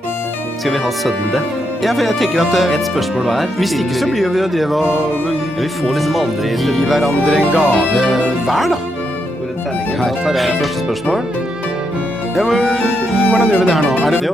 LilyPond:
<<
  \new Staff \with { instrumentName = "Violin" } { \time 2/4 \key bes \major \tempo 4 = 102 f''8 ees''8 d''8 d''8~ | d''8 c''8 bes'8 d''16 ees''16 | f''8 d''8 c''8 bes'8 | a'4. r8 |
f''8 ees''8 d''8 d''8~ | d''8 c''8 bes'4 | \key f \major g''8 f''8 e''8 d''16 e''16 | f''4 d''8 c''8 |
f''16 g''16 a''16 g''16 f''8 e''16 d''16 | c''8 d''8 c''8 d''8 | des''8 f''8 g''8 a''8 | g''8. f''16 e''16 d''16 e''16 f''16 | }
  \new Staff \with { instrumentName = "Grand piano" } { \time 2/4 \key bes \major \tuplet 3/2 { bes,8 <bes f' d''>8 <bes f' d''>8 <bes f' d''>8 <bes f' d''>8 <bes f' d''>8 } | \tuplet 3/2 { a,8 <c' f' ees''>8 <c' f' ees''>8 bes,8 <d' f' d''>8 <d' f' d''>8 } | \tuplet 3/2 { f,8 <a f' c''>8 <a f' c''>8 g,8 <bes ees' ees''>8 <bes ees' ees''>8 } | \tuplet 3/2 { f,8 <f f' c''>8 <f f' c''>8 <f f' c''>8 <f f' c''>8 <f f' c''>8 } |
\tuplet 3/2 { bes,,8 <f f' d''>8 <f f' d''>8 <f f' d''>8 <f f' d''>8 <f f' d''>8 } | \tuplet 3/2 { a,,8 <f f' ees''>8 <f f' ees''>8 bes,,8 <f f' d''>8 <f f' d''>8 } | \key f \major \tuplet 3/2 { bes,,8 <g f' d''>8 <g f' d''>8 c,8 <g c' bes'>8 <g c' bes'>8 } | \tuplet 3/2 { f,8 <f c' a'>8 <f c' a'>8 <f c' a'>8 <f c' a'>8 <f c' a'>8 } |
f,8 <f c' a'>8 <f c' a'>8 <f c' a'>8 | a,,8 <f f' c''>8 <f f' c''>8 <f f' c''>8 | bes,,8 <bes f' bes'>8 <bes f' bes'>8 <bes f' bes'>8 | c,8 <bes e' g'>8 <bes e' g'>8 <bes e' g'>8 | }
  \new Staff \with { instrumentName = "Viola" } { \time 2/4 \key bes \major r4 g'4 | f'4 d'4~ | d'4 ees'4 | f'4 f'8 ees'8 |
d'2 | f'4 g'8 f'8 | \key f \major d'4 g'4 | f'4. r8 |
r4 c''4 | a'4 g'4 | f'4 bes'4 | a'4 g'4 | }
  \new Staff \with { instrumentName = "Cello" } { \time 2/4 \key bes \major f'8 ees'8 d'8 d'8~ | d'8 c'8 bes8 d'16 ees'16 | f'8 d'8 c'8 bes8 | a4. r8 |
f'8 ees'8 d'8 d'8~ | d'8 c'8 bes4 | \key f \major g'8 f'8 e'8 d'16 e'16 | f'4 d8 c8 |
f16 g16 a16 g16 f8 e16 d16 | c8 d8 c8 d8 | des8 f8 g8 a8 | g8. f16 e16 d16 e16 f16 | }
>>